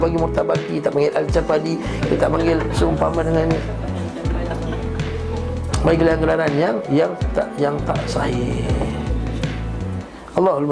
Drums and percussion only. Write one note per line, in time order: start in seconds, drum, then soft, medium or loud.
0.01 closed hi-hat soft
0.18 closed hi-hat medium
0.38 closed hi-hat soft
0.55 snare loud
0.55 closed hi-hat medium
0.92 closed hi-hat soft
1.12 closed hi-hat soft
1.29 kick loud
1.29 closed hi-hat medium
1.49 closed hi-hat soft
1.66 closed hi-hat medium
1.86 closed hi-hat soft
2.03 snare loud
2.03 closed hi-hat medium
2.23 closed hi-hat soft
2.40 closed hi-hat medium
2.60 closed hi-hat soft
2.77 kick loud
2.77 closed hi-hat medium
2.97 closed hi-hat soft
3.14 closed hi-hat medium
3.34 snare soft
3.34 closed hi-hat soft
3.51 snare loud
3.51 closed hi-hat medium
3.88 closed hi-hat soft
4.08 closed hi-hat soft
4.25 kick loud
4.25 closed hi-hat medium
4.46 closed hi-hat soft
4.62 closed hi-hat medium
4.83 closed hi-hat soft
5.00 snare loud
5.00 closed hi-hat medium
5.20 closed hi-hat soft
5.37 closed hi-hat medium
5.57 closed hi-hat soft
5.73 kick loud
5.73 closed hi-hat medium
5.94 closed hi-hat soft
6.11 closed hi-hat medium
6.31 closed hi-hat soft
6.48 snare loud
6.48 closed hi-hat medium
6.84 closed hi-hat soft
7.05 closed hi-hat soft
7.21 kick loud
7.21 closed hi-hat medium
7.42 closed hi-hat soft
7.58 closed hi-hat medium
7.79 closed hi-hat soft
7.95 snare loud
7.95 closed hi-hat medium
8.16 closed hi-hat soft
8.33 closed hi-hat medium
8.53 closed hi-hat soft
8.69 kick loud
8.69 closed hi-hat medium
8.90 closed hi-hat soft
9.07 kick medium
9.07 closed hi-hat medium
9.27 snare soft
9.27 closed hi-hat soft
9.43 snare loud
9.43 closed hi-hat medium
9.81 closed hi-hat soft
10.01 closed hi-hat soft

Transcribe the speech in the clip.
bagi murtabaki Tak panggil al-capadi Kita tak panggil seumpama dengannya Bagi gelaran-gelaran yang Yang tak yang tak sahih. Allahul